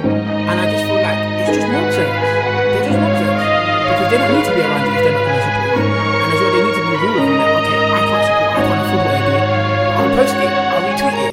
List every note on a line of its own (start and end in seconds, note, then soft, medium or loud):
0.04 5.72 G#1 medium
0.04 1.43 G#2 medium
0.04 5.72 G#2 medium
0.04 1.44 D#4 medium
0.04 1.45 D#5 medium
1.47 2.86 D#4 soft
1.47 2.86 G#4 soft
1.47 1.72 G#4 medium
1.47 2.86 B4 soft
1.47 2.87 B4 medium
1.47 1.71 G#5 medium
1.71 1.96 F#4 medium
1.71 1.95 F#5 medium
1.94 2.20 F4 medium
1.94 2.19 F5 medium
2.19 2.43 G#4 medium
2.19 2.43 G#5 medium
2.42 2.91 F#4 medium
2.42 2.90 F#5 medium
2.90 4.25 G#2 medium
2.90 5.23 F4 medium
2.90 3.36 C#5 medium
2.90 5.26 F5 medium
3.38 3.82 D#5 medium
3.84 4.30 C#5 medium
4.28 5.72 D#4 soft
4.28 5.72 G#4 soft
4.28 5.77 B4 medium
4.28 5.72 C#5 soft
5.26 5.76 G#4 medium
5.26 5.76 G#5 medium
5.75 11.30 G#1 medium
5.75 7.14 G#2 soft
5.75 11.30 G#2 medium
5.75 7.18 A#4 medium
5.75 6.92 C#5 medium
5.75 6.94 C#6 medium
6.95 7.18 B4 medium
6.95 7.18 B5 medium
7.17 8.52 C#4 soft
7.17 8.53 A#4 soft
7.17 8.11 A#4 medium
7.17 8.53 C#5 soft
7.17 8.54 D#5 medium
7.17 8.11 A#5 medium
8.10 8.56 G#4 medium
8.10 8.57 G#5 medium
8.57 9.93 G#2 medium
8.57 9.48 F#4 medium
8.57 11.30 C#5 medium
8.57 9.49 F#5 medium
9.49 9.97 F4 medium
9.49 9.96 F5 medium
9.97 11.30 C#4 soft
9.97 10.90 F#4 medium
9.97 11.30 A#4 soft
9.97 11.30 C#5 soft
9.97 10.90 F#5 medium
10.89 11.12 G#4 medium
10.89 11.13 G#5 medium
11.12 11.30 A#4 medium
11.12 11.30 A#5 medium